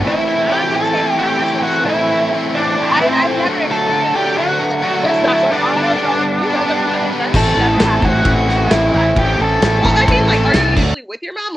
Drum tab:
CC |--------|--------|--------|--------|
RD |--------|--------|--------|--------|
SD |--------|--------|--------|--------|
BD |--------|--------|--------|--------|

CC |x-------|-------x|
RD |--b-b-b-|b-b-b-b-|
SD |--o--oo-|--o--oo-|
BD |o--oo---|o--oo--o|